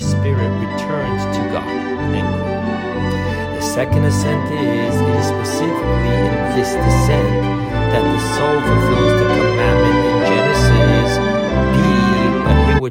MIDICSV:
0, 0, Header, 1, 13, 480
1, 0, Start_track
1, 0, Key_signature, 1, "major"
1, 0, Tempo, 323276
1, 48, Time_signature, 3, 2, 24, 8
1, 6769, Tempo, 314961
1, 14929, Tempo, 319659
1, 19267, End_track
2, 0, Start_track
2, 0, Title_t, "Flute"
2, 0, Program_c, 0, 73
2, 57, Note_on_c, 0, 83, 56
2, 2883, Note_off_c, 0, 83, 0
2, 2939, Note_on_c, 0, 81, 57
2, 5748, Note_off_c, 0, 81, 0
2, 5810, Note_on_c, 0, 83, 60
2, 8638, Note_off_c, 0, 83, 0
2, 8687, Note_on_c, 0, 79, 75
2, 11133, Note_off_c, 0, 79, 0
2, 11592, Note_on_c, 0, 84, 85
2, 14396, Note_off_c, 0, 84, 0
2, 14446, Note_on_c, 0, 83, 88
2, 17348, Note_on_c, 0, 84, 76
2, 17371, Note_off_c, 0, 83, 0
2, 18775, Note_on_c, 0, 83, 71
2, 18798, Note_off_c, 0, 84, 0
2, 19267, Note_off_c, 0, 83, 0
2, 19267, End_track
3, 0, Start_track
3, 0, Title_t, "Violin section"
3, 0, Program_c, 1, 48
3, 554, Note_on_c, 1, 83, 45
3, 672, Note_off_c, 1, 83, 0
3, 1032, Note_on_c, 1, 83, 48
3, 1150, Note_off_c, 1, 83, 0
3, 1980, Note_on_c, 1, 83, 51
3, 2099, Note_off_c, 1, 83, 0
3, 2483, Note_on_c, 1, 83, 53
3, 2602, Note_off_c, 1, 83, 0
3, 3396, Note_on_c, 1, 81, 41
3, 3515, Note_off_c, 1, 81, 0
3, 3913, Note_on_c, 1, 81, 51
3, 4032, Note_off_c, 1, 81, 0
3, 4862, Note_on_c, 1, 81, 48
3, 4981, Note_off_c, 1, 81, 0
3, 5348, Note_on_c, 1, 81, 53
3, 5467, Note_off_c, 1, 81, 0
3, 6290, Note_on_c, 1, 83, 50
3, 6409, Note_off_c, 1, 83, 0
3, 6783, Note_on_c, 1, 83, 54
3, 6905, Note_off_c, 1, 83, 0
3, 7714, Note_on_c, 1, 83, 53
3, 7836, Note_off_c, 1, 83, 0
3, 8212, Note_on_c, 1, 83, 54
3, 8334, Note_off_c, 1, 83, 0
3, 9183, Note_on_c, 1, 79, 54
3, 9305, Note_off_c, 1, 79, 0
3, 9697, Note_on_c, 1, 79, 64
3, 9818, Note_off_c, 1, 79, 0
3, 10637, Note_on_c, 1, 79, 53
3, 10759, Note_off_c, 1, 79, 0
3, 11137, Note_on_c, 1, 79, 70
3, 11259, Note_off_c, 1, 79, 0
3, 12080, Note_on_c, 1, 78, 64
3, 12202, Note_off_c, 1, 78, 0
3, 12560, Note_on_c, 1, 78, 72
3, 12682, Note_off_c, 1, 78, 0
3, 13473, Note_on_c, 1, 78, 63
3, 13595, Note_off_c, 1, 78, 0
3, 13968, Note_on_c, 1, 78, 68
3, 14090, Note_off_c, 1, 78, 0
3, 14922, Note_on_c, 1, 79, 69
3, 15042, Note_off_c, 1, 79, 0
3, 15414, Note_on_c, 1, 79, 68
3, 15534, Note_off_c, 1, 79, 0
3, 16370, Note_on_c, 1, 79, 60
3, 16490, Note_off_c, 1, 79, 0
3, 16874, Note_on_c, 1, 79, 67
3, 16995, Note_off_c, 1, 79, 0
3, 17802, Note_on_c, 1, 84, 65
3, 17922, Note_off_c, 1, 84, 0
3, 18292, Note_on_c, 1, 84, 66
3, 18412, Note_off_c, 1, 84, 0
3, 19267, End_track
4, 0, Start_track
4, 0, Title_t, "Violin section"
4, 0, Program_c, 2, 48
4, 45, Note_on_c, 2, 74, 67
4, 500, Note_off_c, 2, 74, 0
4, 527, Note_on_c, 2, 76, 63
4, 1023, Note_off_c, 2, 76, 0
4, 1033, Note_on_c, 2, 74, 59
4, 1496, Note_on_c, 2, 79, 68
4, 1503, Note_off_c, 2, 74, 0
4, 1976, Note_off_c, 2, 79, 0
4, 1980, Note_on_c, 2, 78, 62
4, 2457, Note_on_c, 2, 79, 66
4, 2477, Note_off_c, 2, 78, 0
4, 2918, Note_off_c, 2, 79, 0
4, 2921, Note_on_c, 2, 81, 70
4, 3627, Note_off_c, 2, 81, 0
4, 3628, Note_on_c, 2, 79, 54
4, 3880, Note_off_c, 2, 79, 0
4, 3885, Note_on_c, 2, 78, 69
4, 4352, Note_off_c, 2, 78, 0
4, 4360, Note_on_c, 2, 83, 88
4, 4828, Note_off_c, 2, 83, 0
4, 4839, Note_on_c, 2, 81, 61
4, 5564, Note_off_c, 2, 81, 0
4, 5780, Note_on_c, 2, 74, 71
4, 6227, Note_off_c, 2, 74, 0
4, 6259, Note_on_c, 2, 76, 79
4, 6502, Note_on_c, 2, 72, 61
4, 6515, Note_off_c, 2, 76, 0
4, 6740, Note_on_c, 2, 74, 73
4, 6757, Note_off_c, 2, 72, 0
4, 7219, Note_off_c, 2, 74, 0
4, 7229, Note_on_c, 2, 81, 85
4, 7708, Note_on_c, 2, 79, 66
4, 7715, Note_off_c, 2, 81, 0
4, 8203, Note_off_c, 2, 79, 0
4, 8221, Note_on_c, 2, 81, 73
4, 8443, Note_on_c, 2, 84, 75
4, 8462, Note_off_c, 2, 81, 0
4, 8683, Note_on_c, 2, 83, 85
4, 8684, Note_off_c, 2, 84, 0
4, 9427, Note_on_c, 2, 81, 67
4, 9429, Note_off_c, 2, 83, 0
4, 9680, Note_off_c, 2, 81, 0
4, 9682, Note_on_c, 2, 79, 81
4, 10125, Note_on_c, 2, 84, 103
4, 10151, Note_off_c, 2, 79, 0
4, 10603, Note_off_c, 2, 84, 0
4, 10633, Note_on_c, 2, 83, 82
4, 11361, Note_off_c, 2, 83, 0
4, 11564, Note_on_c, 2, 81, 94
4, 12942, Note_off_c, 2, 81, 0
4, 13012, Note_on_c, 2, 84, 89
4, 13464, Note_on_c, 2, 86, 92
4, 13490, Note_off_c, 2, 84, 0
4, 13968, Note_on_c, 2, 84, 101
4, 13974, Note_off_c, 2, 86, 0
4, 14426, Note_on_c, 2, 83, 101
4, 14434, Note_off_c, 2, 84, 0
4, 15406, Note_off_c, 2, 83, 0
4, 15412, Note_on_c, 2, 88, 109
4, 15883, Note_off_c, 2, 88, 0
4, 15891, Note_on_c, 2, 86, 85
4, 17294, Note_off_c, 2, 86, 0
4, 17306, Note_on_c, 2, 76, 94
4, 17778, Note_on_c, 2, 78, 84
4, 17781, Note_off_c, 2, 76, 0
4, 18263, Note_on_c, 2, 76, 79
4, 18283, Note_off_c, 2, 78, 0
4, 18508, Note_on_c, 2, 79, 76
4, 18520, Note_off_c, 2, 76, 0
4, 18738, Note_on_c, 2, 81, 99
4, 18752, Note_off_c, 2, 79, 0
4, 19267, Note_off_c, 2, 81, 0
4, 19267, End_track
5, 0, Start_track
5, 0, Title_t, "Oboe"
5, 0, Program_c, 3, 68
5, 65, Note_on_c, 3, 74, 59
5, 2887, Note_off_c, 3, 74, 0
5, 2937, Note_on_c, 3, 74, 61
5, 5747, Note_off_c, 3, 74, 0
5, 5796, Note_on_c, 3, 74, 56
5, 8631, Note_off_c, 3, 74, 0
5, 8695, Note_on_c, 3, 74, 68
5, 11137, Note_off_c, 3, 74, 0
5, 11601, Note_on_c, 3, 78, 76
5, 14401, Note_off_c, 3, 78, 0
5, 14440, Note_on_c, 3, 79, 88
5, 17257, Note_off_c, 3, 79, 0
5, 17355, Note_on_c, 3, 79, 86
5, 19267, Note_off_c, 3, 79, 0
5, 19267, End_track
6, 0, Start_track
6, 0, Title_t, "Cello section"
6, 0, Program_c, 4, 48
6, 43, Note_on_c, 4, 62, 65
6, 500, Note_off_c, 4, 62, 0
6, 532, Note_on_c, 4, 64, 78
6, 1030, Note_on_c, 4, 62, 73
6, 1036, Note_off_c, 4, 64, 0
6, 1501, Note_off_c, 4, 62, 0
6, 1501, Note_on_c, 4, 67, 66
6, 1978, Note_off_c, 4, 67, 0
6, 1983, Note_on_c, 4, 66, 77
6, 2468, Note_off_c, 4, 66, 0
6, 2479, Note_on_c, 4, 67, 76
6, 2929, Note_off_c, 4, 67, 0
6, 2945, Note_on_c, 4, 69, 66
6, 3639, Note_off_c, 4, 69, 0
6, 3657, Note_on_c, 4, 67, 75
6, 3754, Note_off_c, 4, 67, 0
6, 3895, Note_on_c, 4, 66, 80
6, 4357, Note_off_c, 4, 66, 0
6, 4367, Note_on_c, 4, 71, 73
6, 4841, Note_on_c, 4, 69, 72
6, 4842, Note_off_c, 4, 71, 0
6, 5580, Note_off_c, 4, 69, 0
6, 5817, Note_on_c, 4, 62, 81
6, 6247, Note_off_c, 4, 62, 0
6, 6259, Note_on_c, 4, 64, 97
6, 6506, Note_on_c, 4, 60, 66
6, 6515, Note_off_c, 4, 64, 0
6, 6608, Note_off_c, 4, 60, 0
6, 6755, Note_on_c, 4, 62, 83
6, 7227, Note_off_c, 4, 62, 0
6, 7239, Note_on_c, 4, 69, 89
6, 7720, Note_off_c, 4, 69, 0
6, 7726, Note_on_c, 4, 67, 85
6, 8220, Note_on_c, 4, 69, 98
6, 8222, Note_off_c, 4, 67, 0
6, 8462, Note_off_c, 4, 69, 0
6, 8463, Note_on_c, 4, 72, 91
6, 8690, Note_on_c, 4, 71, 91
6, 8694, Note_off_c, 4, 72, 0
6, 9418, Note_off_c, 4, 71, 0
6, 9438, Note_on_c, 4, 69, 84
6, 9678, Note_on_c, 4, 67, 91
6, 9686, Note_off_c, 4, 69, 0
6, 10140, Note_off_c, 4, 67, 0
6, 10158, Note_on_c, 4, 72, 97
6, 10616, Note_on_c, 4, 71, 87
6, 10629, Note_off_c, 4, 72, 0
6, 11352, Note_off_c, 4, 71, 0
6, 11587, Note_on_c, 4, 69, 89
6, 12954, Note_off_c, 4, 69, 0
6, 13003, Note_on_c, 4, 72, 94
6, 13483, Note_on_c, 4, 74, 115
6, 13486, Note_off_c, 4, 72, 0
6, 13963, Note_on_c, 4, 72, 110
6, 13973, Note_off_c, 4, 74, 0
6, 14431, Note_off_c, 4, 72, 0
6, 14433, Note_on_c, 4, 71, 109
6, 15390, Note_off_c, 4, 71, 0
6, 15403, Note_on_c, 4, 76, 117
6, 15875, Note_on_c, 4, 74, 101
6, 15879, Note_off_c, 4, 76, 0
6, 17314, Note_off_c, 4, 74, 0
6, 17316, Note_on_c, 4, 64, 94
6, 17786, Note_off_c, 4, 64, 0
6, 17791, Note_on_c, 4, 66, 108
6, 18290, Note_off_c, 4, 66, 0
6, 18291, Note_on_c, 4, 64, 98
6, 18531, Note_on_c, 4, 67, 96
6, 18533, Note_off_c, 4, 64, 0
6, 18751, Note_on_c, 4, 69, 101
6, 18764, Note_off_c, 4, 67, 0
6, 19267, Note_off_c, 4, 69, 0
6, 19267, End_track
7, 0, Start_track
7, 0, Title_t, "Bassoon"
7, 0, Program_c, 5, 70
7, 44, Note_on_c, 5, 62, 58
7, 2876, Note_off_c, 5, 62, 0
7, 2937, Note_on_c, 5, 62, 55
7, 5747, Note_off_c, 5, 62, 0
7, 5797, Note_on_c, 5, 62, 61
7, 8631, Note_off_c, 5, 62, 0
7, 8684, Note_on_c, 5, 62, 69
7, 11131, Note_off_c, 5, 62, 0
7, 11580, Note_on_c, 5, 62, 77
7, 14391, Note_off_c, 5, 62, 0
7, 14425, Note_on_c, 5, 62, 78
7, 17329, Note_on_c, 5, 60, 74
7, 17351, Note_off_c, 5, 62, 0
7, 18769, Note_off_c, 5, 60, 0
7, 18776, Note_on_c, 5, 62, 68
7, 19267, Note_off_c, 5, 62, 0
7, 19267, End_track
8, 0, Start_track
8, 0, Title_t, "Harp"
8, 0, Program_c, 6, 46
8, 0, Note_on_c, 6, 43, 53
8, 0, Note_on_c, 6, 62, 41
8, 0, Note_on_c, 6, 67, 41
8, 0, Note_on_c, 6, 71, 41
8, 0, Note_on_c, 6, 74, 36
8, 2667, Note_on_c, 6, 42, 47
8, 2720, Note_off_c, 6, 62, 0
8, 2738, Note_on_c, 6, 62, 42
8, 2802, Note_on_c, 6, 69, 42
8, 2820, Note_off_c, 6, 43, 0
8, 2847, Note_off_c, 6, 74, 0
8, 2865, Note_on_c, 6, 74, 42
8, 2889, Note_off_c, 6, 67, 0
8, 2922, Note_off_c, 6, 71, 0
8, 5544, Note_on_c, 6, 43, 51
8, 5594, Note_off_c, 6, 62, 0
8, 5612, Note_on_c, 6, 62, 47
8, 5674, Note_on_c, 6, 71, 44
8, 5687, Note_off_c, 6, 42, 0
8, 5724, Note_off_c, 6, 74, 0
8, 5742, Note_on_c, 6, 74, 48
8, 5754, Note_off_c, 6, 69, 0
8, 8415, Note_on_c, 6, 47, 58
8, 8466, Note_off_c, 6, 62, 0
8, 8484, Note_on_c, 6, 62, 52
8, 8555, Note_on_c, 6, 67, 50
8, 8578, Note_off_c, 6, 43, 0
8, 8603, Note_off_c, 6, 74, 0
8, 8622, Note_on_c, 6, 74, 48
8, 11315, Note_on_c, 6, 45, 67
8, 11381, Note_on_c, 6, 60, 56
8, 11452, Note_on_c, 6, 66, 58
8, 11461, Note_off_c, 6, 47, 0
8, 11504, Note_off_c, 6, 74, 0
8, 11523, Note_on_c, 6, 74, 56
8, 11532, Note_off_c, 6, 67, 0
8, 11534, Note_off_c, 6, 71, 0
8, 14176, Note_on_c, 6, 47, 73
8, 14245, Note_on_c, 6, 59, 59
8, 14313, Note_on_c, 6, 67, 58
8, 14337, Note_off_c, 6, 45, 0
8, 14364, Note_off_c, 6, 74, 0
8, 14366, Note_off_c, 6, 62, 0
8, 14370, Note_off_c, 6, 60, 0
8, 14382, Note_on_c, 6, 74, 58
8, 14405, Note_off_c, 6, 66, 0
8, 17064, Note_on_c, 6, 48, 73
8, 17133, Note_on_c, 6, 55, 63
8, 17199, Note_on_c, 6, 64, 57
8, 17202, Note_off_c, 6, 47, 0
8, 17235, Note_off_c, 6, 59, 0
8, 17268, Note_on_c, 6, 72, 61
8, 17303, Note_off_c, 6, 74, 0
8, 18501, Note_on_c, 6, 50, 63
8, 18547, Note_off_c, 6, 55, 0
8, 18565, Note_on_c, 6, 55, 48
8, 18634, Note_on_c, 6, 62, 52
8, 18655, Note_off_c, 6, 48, 0
8, 18705, Note_on_c, 6, 71, 51
8, 18714, Note_off_c, 6, 67, 0
8, 18722, Note_off_c, 6, 64, 0
8, 18756, Note_off_c, 6, 72, 0
8, 19267, Note_off_c, 6, 50, 0
8, 19267, Note_off_c, 6, 55, 0
8, 19267, Note_off_c, 6, 62, 0
8, 19267, Note_off_c, 6, 71, 0
8, 19267, End_track
9, 0, Start_track
9, 0, Title_t, "Clarinet"
9, 0, Program_c, 7, 71
9, 60, Note_on_c, 7, 55, 55
9, 508, Note_off_c, 7, 55, 0
9, 537, Note_on_c, 7, 55, 61
9, 1010, Note_off_c, 7, 55, 0
9, 1019, Note_on_c, 7, 55, 61
9, 1509, Note_on_c, 7, 59, 61
9, 1531, Note_off_c, 7, 55, 0
9, 1957, Note_off_c, 7, 59, 0
9, 1966, Note_on_c, 7, 57, 64
9, 2476, Note_on_c, 7, 59, 75
9, 2499, Note_off_c, 7, 57, 0
9, 2924, Note_off_c, 7, 59, 0
9, 2933, Note_on_c, 7, 62, 64
9, 3633, Note_off_c, 7, 62, 0
9, 3639, Note_on_c, 7, 59, 60
9, 3897, Note_on_c, 7, 57, 73
9, 3919, Note_off_c, 7, 59, 0
9, 4381, Note_on_c, 7, 62, 84
9, 4403, Note_off_c, 7, 57, 0
9, 4848, Note_off_c, 7, 62, 0
9, 4859, Note_on_c, 7, 62, 62
9, 5574, Note_off_c, 7, 62, 0
9, 5815, Note_on_c, 7, 55, 69
9, 6246, Note_off_c, 7, 55, 0
9, 6271, Note_on_c, 7, 55, 74
9, 6384, Note_off_c, 7, 55, 0
9, 6527, Note_on_c, 7, 52, 65
9, 6760, Note_on_c, 7, 55, 74
9, 6782, Note_off_c, 7, 52, 0
9, 7233, Note_off_c, 7, 55, 0
9, 7242, Note_on_c, 7, 60, 88
9, 7712, Note_on_c, 7, 59, 75
9, 7735, Note_off_c, 7, 60, 0
9, 8222, Note_on_c, 7, 60, 84
9, 8245, Note_off_c, 7, 59, 0
9, 8451, Note_on_c, 7, 64, 72
9, 8474, Note_off_c, 7, 60, 0
9, 8691, Note_on_c, 7, 62, 79
9, 8714, Note_off_c, 7, 64, 0
9, 9422, Note_on_c, 7, 60, 76
9, 9445, Note_off_c, 7, 62, 0
9, 9652, Note_off_c, 7, 60, 0
9, 9661, Note_on_c, 7, 59, 86
9, 10131, Note_on_c, 7, 64, 97
9, 10154, Note_off_c, 7, 59, 0
9, 10605, Note_on_c, 7, 62, 78
9, 10628, Note_off_c, 7, 64, 0
9, 11347, Note_off_c, 7, 62, 0
9, 11570, Note_on_c, 7, 60, 91
9, 12945, Note_off_c, 7, 60, 0
9, 13006, Note_on_c, 7, 66, 105
9, 13464, Note_off_c, 7, 66, 0
9, 13473, Note_on_c, 7, 66, 107
9, 13961, Note_off_c, 7, 66, 0
9, 13970, Note_on_c, 7, 66, 97
9, 14435, Note_on_c, 7, 62, 107
9, 14458, Note_off_c, 7, 66, 0
9, 15400, Note_on_c, 7, 67, 112
9, 15422, Note_off_c, 7, 62, 0
9, 15862, Note_off_c, 7, 67, 0
9, 15871, Note_on_c, 7, 67, 94
9, 17343, Note_on_c, 7, 55, 84
9, 17365, Note_off_c, 7, 67, 0
9, 17795, Note_on_c, 7, 57, 97
9, 17817, Note_off_c, 7, 55, 0
9, 18280, Note_on_c, 7, 55, 88
9, 18302, Note_off_c, 7, 57, 0
9, 18524, Note_on_c, 7, 59, 75
9, 18546, Note_off_c, 7, 55, 0
9, 18754, Note_off_c, 7, 59, 0
9, 18763, Note_on_c, 7, 60, 103
9, 19267, Note_off_c, 7, 60, 0
9, 19267, End_track
10, 0, Start_track
10, 0, Title_t, "French horn section"
10, 0, Program_c, 8, 60
10, 540, Note_on_c, 8, 62, 48
10, 546, Note_on_c, 8, 59, 50
10, 721, Note_off_c, 8, 62, 0
10, 725, Note_off_c, 8, 59, 0
10, 1028, Note_on_c, 8, 62, 46
10, 1040, Note_on_c, 8, 59, 47
10, 1199, Note_off_c, 8, 62, 0
10, 1209, Note_off_c, 8, 59, 0
10, 1957, Note_on_c, 8, 59, 48
10, 1967, Note_on_c, 8, 62, 48
10, 2142, Note_off_c, 8, 59, 0
10, 2149, Note_off_c, 8, 62, 0
10, 2466, Note_on_c, 8, 59, 50
10, 2472, Note_on_c, 8, 62, 49
10, 2636, Note_off_c, 8, 59, 0
10, 2641, Note_off_c, 8, 62, 0
10, 3372, Note_on_c, 8, 57, 48
10, 3380, Note_on_c, 8, 62, 45
10, 3557, Note_off_c, 8, 57, 0
10, 3563, Note_off_c, 8, 62, 0
10, 3879, Note_on_c, 8, 62, 44
10, 3882, Note_on_c, 8, 57, 46
10, 4054, Note_off_c, 8, 62, 0
10, 4057, Note_off_c, 8, 57, 0
10, 4837, Note_on_c, 8, 62, 54
10, 4841, Note_on_c, 8, 57, 50
10, 5019, Note_off_c, 8, 62, 0
10, 5022, Note_off_c, 8, 57, 0
10, 5342, Note_on_c, 8, 57, 51
10, 5346, Note_on_c, 8, 62, 44
10, 5510, Note_off_c, 8, 57, 0
10, 5513, Note_off_c, 8, 62, 0
10, 6267, Note_on_c, 8, 62, 52
10, 6271, Note_on_c, 8, 59, 52
10, 6446, Note_off_c, 8, 62, 0
10, 6450, Note_off_c, 8, 59, 0
10, 6759, Note_on_c, 8, 62, 53
10, 6764, Note_on_c, 8, 59, 49
10, 6933, Note_off_c, 8, 62, 0
10, 6938, Note_off_c, 8, 59, 0
10, 7710, Note_on_c, 8, 59, 50
10, 7710, Note_on_c, 8, 62, 50
10, 7892, Note_off_c, 8, 59, 0
10, 7893, Note_off_c, 8, 62, 0
10, 8223, Note_on_c, 8, 62, 58
10, 8228, Note_on_c, 8, 59, 49
10, 8394, Note_off_c, 8, 62, 0
10, 8398, Note_off_c, 8, 59, 0
10, 9172, Note_on_c, 8, 62, 56
10, 9174, Note_on_c, 8, 55, 58
10, 9356, Note_off_c, 8, 62, 0
10, 9357, Note_off_c, 8, 55, 0
10, 9674, Note_on_c, 8, 55, 65
10, 9683, Note_on_c, 8, 62, 58
10, 9846, Note_off_c, 8, 55, 0
10, 9853, Note_off_c, 8, 62, 0
10, 10632, Note_on_c, 8, 55, 66
10, 10633, Note_on_c, 8, 62, 57
10, 10809, Note_off_c, 8, 55, 0
10, 10810, Note_off_c, 8, 62, 0
10, 11111, Note_on_c, 8, 55, 60
10, 11111, Note_on_c, 8, 62, 59
10, 11281, Note_off_c, 8, 55, 0
10, 11282, Note_off_c, 8, 62, 0
10, 12018, Note_on_c, 8, 62, 68
10, 12034, Note_on_c, 8, 54, 70
10, 12205, Note_off_c, 8, 62, 0
10, 12218, Note_off_c, 8, 54, 0
10, 12523, Note_on_c, 8, 62, 69
10, 12534, Note_on_c, 8, 54, 66
10, 12697, Note_off_c, 8, 62, 0
10, 12705, Note_off_c, 8, 54, 0
10, 13484, Note_on_c, 8, 54, 63
10, 13485, Note_on_c, 8, 62, 67
10, 13665, Note_off_c, 8, 54, 0
10, 13666, Note_off_c, 8, 62, 0
10, 13957, Note_on_c, 8, 54, 70
10, 13961, Note_on_c, 8, 62, 72
10, 14133, Note_off_c, 8, 54, 0
10, 14136, Note_off_c, 8, 62, 0
10, 14906, Note_on_c, 8, 55, 70
10, 14914, Note_on_c, 8, 62, 69
10, 15089, Note_off_c, 8, 55, 0
10, 15095, Note_off_c, 8, 62, 0
10, 15396, Note_on_c, 8, 55, 68
10, 15397, Note_on_c, 8, 62, 72
10, 15571, Note_off_c, 8, 55, 0
10, 15572, Note_off_c, 8, 62, 0
10, 16348, Note_on_c, 8, 62, 63
10, 16350, Note_on_c, 8, 55, 63
10, 16529, Note_off_c, 8, 62, 0
10, 16531, Note_off_c, 8, 55, 0
10, 16838, Note_on_c, 8, 62, 60
10, 16841, Note_on_c, 8, 55, 74
10, 17011, Note_off_c, 8, 62, 0
10, 17013, Note_off_c, 8, 55, 0
10, 17761, Note_on_c, 8, 60, 61
10, 17765, Note_on_c, 8, 55, 57
10, 17947, Note_off_c, 8, 60, 0
10, 17951, Note_off_c, 8, 55, 0
10, 18277, Note_on_c, 8, 60, 58
10, 18283, Note_on_c, 8, 55, 61
10, 18452, Note_off_c, 8, 60, 0
10, 18458, Note_off_c, 8, 55, 0
10, 19267, End_track
11, 0, Start_track
11, 0, Title_t, "Viola section"
11, 0, Program_c, 10, 48
11, 535, Note_on_c, 10, 55, 57
11, 1002, Note_off_c, 10, 55, 0
11, 1041, Note_on_c, 10, 59, 55
11, 1497, Note_off_c, 10, 59, 0
11, 1511, Note_on_c, 10, 62, 64
11, 2460, Note_off_c, 10, 62, 0
11, 2470, Note_on_c, 10, 59, 59
11, 3392, Note_on_c, 10, 57, 62
11, 3399, Note_off_c, 10, 59, 0
11, 3882, Note_on_c, 10, 59, 63
11, 3890, Note_off_c, 10, 57, 0
11, 4835, Note_off_c, 10, 59, 0
11, 4840, Note_on_c, 10, 57, 59
11, 5338, Note_on_c, 10, 62, 62
11, 5341, Note_off_c, 10, 57, 0
11, 5794, Note_off_c, 10, 62, 0
11, 5796, Note_on_c, 10, 59, 61
11, 6251, Note_on_c, 10, 55, 63
11, 6260, Note_off_c, 10, 59, 0
11, 6744, Note_on_c, 10, 59, 70
11, 6756, Note_off_c, 10, 55, 0
11, 7691, Note_off_c, 10, 59, 0
11, 7697, Note_on_c, 10, 62, 72
11, 8188, Note_on_c, 10, 64, 75
11, 8208, Note_off_c, 10, 62, 0
11, 8673, Note_on_c, 10, 62, 69
11, 8677, Note_off_c, 10, 64, 0
11, 9159, Note_off_c, 10, 62, 0
11, 9160, Note_on_c, 10, 59, 74
11, 10143, Note_off_c, 10, 59, 0
11, 10143, Note_on_c, 10, 55, 75
11, 11109, Note_on_c, 10, 62, 75
11, 11115, Note_off_c, 10, 55, 0
11, 11568, Note_off_c, 10, 62, 0
11, 11569, Note_on_c, 10, 60, 76
11, 12037, Note_off_c, 10, 60, 0
11, 12039, Note_on_c, 10, 62, 83
11, 12537, Note_on_c, 10, 60, 74
11, 12542, Note_off_c, 10, 62, 0
11, 13004, Note_on_c, 10, 57, 87
11, 13007, Note_off_c, 10, 60, 0
11, 13459, Note_on_c, 10, 54, 76
11, 13487, Note_off_c, 10, 57, 0
11, 13968, Note_on_c, 10, 57, 81
11, 13971, Note_off_c, 10, 54, 0
11, 14426, Note_on_c, 10, 62, 92
11, 14444, Note_off_c, 10, 57, 0
11, 14904, Note_on_c, 10, 59, 83
11, 14912, Note_off_c, 10, 62, 0
11, 15408, Note_off_c, 10, 59, 0
11, 15412, Note_on_c, 10, 55, 80
11, 15873, Note_on_c, 10, 59, 93
11, 15883, Note_off_c, 10, 55, 0
11, 16827, Note_off_c, 10, 59, 0
11, 16858, Note_on_c, 10, 57, 77
11, 17322, Note_off_c, 10, 57, 0
11, 17330, Note_on_c, 10, 55, 75
11, 18294, Note_off_c, 10, 55, 0
11, 18294, Note_on_c, 10, 60, 72
11, 18761, Note_on_c, 10, 59, 71
11, 18767, Note_off_c, 10, 60, 0
11, 19234, Note_off_c, 10, 59, 0
11, 19267, End_track
12, 0, Start_track
12, 0, Title_t, "Timpani"
12, 0, Program_c, 11, 47
12, 46, Note_on_c, 11, 43, 71
12, 738, Note_off_c, 11, 43, 0
12, 5807, Note_on_c, 11, 43, 79
12, 6473, Note_off_c, 11, 43, 0
12, 18754, Note_on_c, 11, 50, 86
12, 19267, Note_off_c, 11, 50, 0
12, 19267, End_track
13, 0, Start_track
13, 0, Title_t, "Double bass section"
13, 0, Program_c, 12, 48
13, 47, Note_on_c, 12, 31, 62
13, 451, Note_off_c, 12, 31, 0
13, 1499, Note_on_c, 12, 31, 68
13, 1895, Note_off_c, 12, 31, 0
13, 2934, Note_on_c, 12, 30, 56
13, 3319, Note_off_c, 12, 30, 0
13, 4371, Note_on_c, 12, 30, 70
13, 4760, Note_off_c, 12, 30, 0
13, 5799, Note_on_c, 12, 31, 68
13, 6188, Note_off_c, 12, 31, 0
13, 7227, Note_on_c, 12, 31, 67
13, 7631, Note_off_c, 12, 31, 0
13, 8688, Note_on_c, 12, 35, 73
13, 9091, Note_off_c, 12, 35, 0
13, 10152, Note_on_c, 12, 35, 78
13, 10544, Note_off_c, 12, 35, 0
13, 11582, Note_on_c, 12, 33, 87
13, 11970, Note_off_c, 12, 33, 0
13, 13008, Note_on_c, 12, 33, 93
13, 13405, Note_off_c, 12, 33, 0
13, 14439, Note_on_c, 12, 35, 80
13, 14835, Note_off_c, 12, 35, 0
13, 15878, Note_on_c, 12, 35, 92
13, 16272, Note_off_c, 12, 35, 0
13, 17320, Note_on_c, 12, 36, 83
13, 17706, Note_off_c, 12, 36, 0
13, 18753, Note_on_c, 12, 38, 86
13, 19155, Note_off_c, 12, 38, 0
13, 19267, End_track
0, 0, End_of_file